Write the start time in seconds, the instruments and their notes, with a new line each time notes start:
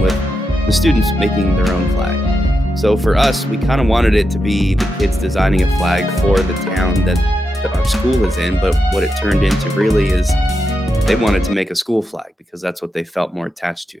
Already playing: 808-style bass C#2, clean electric guitar C#3 F3 G#3, violin section C#5 C#6
0.01 kick
0.09 clean electric guitar F4, snare, clap
0.20 violin section C5 C6
0.29 clean electric guitar C#4
0.40 violin section C#5 C#6
0.49 808-style bass C#2, clean electric guitar G#3, violin section D#5 D#6, kick
0.69 808-style bass F2, clean electric guitar F3, kick
0.88 808-style bass C#2, clean electric guitar C#3, violin section G#4 G#5, kick
1.08 clean electric guitar F3
1.18 violin section F5 F6
1.27 clean electric guitar G#3, violin section D#5 D#6
1.47 808-style bass C#2, violin section C#5 C#6, kick
1.57 kick
1.66 clean electric guitar F4, snare, clap
1.77 violin section C5 C6
1.86 808-style bass C#2, clean electric guitar C#4, kick
1.97 violin section C#5 C#6
2.06 clean electric guitar G#3, violin section D#5 D#6
2.25 808-style bass C#2, clean electric guitar F3, violin section F5 F6, kick
2.45 808-style bass C#2, clean electric guitar C#3, kick
2.65 clean electric guitar F#3
2.84 clean electric guitar A#3
3.04 808-style bass C#3, kick
3.14 kick
3.23 clean electric guitar F4, snare, clap
3.43 clean electric guitar C#4
3.63 808-style bass C#3, clean electric guitar A#3, kick
3.82 808-style bass C#2, clean electric guitar F#3, kick
4.02 808-style bass C#2, clean electric guitar C#3, kick
4.21 clean electric guitar F#3
4.41 clean electric guitar A#3
4.61 808-style bass G#2, kick
4.71 kick
4.79 clean electric guitar F4, snare, clap
5.00 808-style bass C#2, clean electric guitar C#4, kick, snare
5.19 clean electric guitar A#3
5.39 808-style bass C#3, clean electric guitar F#3, kick
5.59 808-style bass C#2, clean electric guitar C#3, violin section G#4 G#5, kick, closed hi-hat
5.79 clean electric guitar F3, open hi-hat
5.89 violin section F5 F6
5.98 clean electric guitar G#3, violin section D#5 D#6, closed hi-hat
6.08 cross-stick
6.18 808-style bass C#2, violin section C#5 C#6, kick, closed hi-hat
6.28 kick
6.36 clean electric guitar F4, snare, clap, closed hi-hat
6.47 violin section C5 C6
6.56 clean electric guitar C#4, closed hi-hat
6.67 violin section C#5 C#6, cross-stick
6.76 808-style bass C#2, clean electric guitar G#3, violin section D#5 D#6, kick, closed hi-hat
6.96 808-style bass F2, clean electric guitar F3, kick, closed hi-hat
7.16 808-style bass C#2, violin section G#4 G#5, kick, closed hi-hat
7.46 violin section F5 F6
7.55 violin section D#5 D#6, closed hi-hat
7.65 cross-stick
7.74 808-style bass C#2, violin section C#5 C#6, kick, closed hi-hat
7.85 kick, closed hi-hat
7.93 snare, clap, closed hi-hat
8.04 violin section C5 C6
8.13 808-style bass C#2, kick, closed hi-hat
8.24 violin section C#5 C#6, cross-stick
8.33 violin section D#5 D#6, closed hi-hat
8.53 808-style bass C#2, violin section F5 F6, kick
8.72 808-style bass C#2, violin section F#5 F#6, kick, closed hi-hat
8.92 open hi-hat
9.02 violin section F5 F6
9.11 violin section D#5 D#6, closed hi-hat
9.22 cross-stick
9.31 808-style bass C#3, violin section C#5 C#6, kick, closed hi-hat
9.42 kick
9.50 snare, clap, closed hi-hat
9.62 violin section C5 C6
9.70 closed hi-hat
9.81 violin section C#5 C#6, cross-stick
9.90 808-style bass C#3, violin section D#5 D#6, kick, closed hi-hat
10.09 808-style bass C#2, kick, closed hi-hat
10.29 808-style bass C#2, clean electric guitar C#3, violin section F#5 F#6, kick, closed hi-hat
10.49 clean electric guitar F#3, open hi-hat
10.59 violin section F5 F6
10.68 clean electric guitar A#3, violin section D#5 D#6, closed hi-hat
10.88 808-style bass G#2, violin section C#5 C#6, kick, closed hi-hat
10.95 kick, closed hi-hat
11.01 closed hi-hat
11.07 clean electric guitar F4, snare, clap, closed hi-hat
11.18 violin section C5 C6
11.27 808-style bass C#2, clean electric guitar C#4, kick, snare, closed hi-hat
11.38 violin section C#5 C#6
11.47 clean electric guitar A#3, violin section D#5 D#6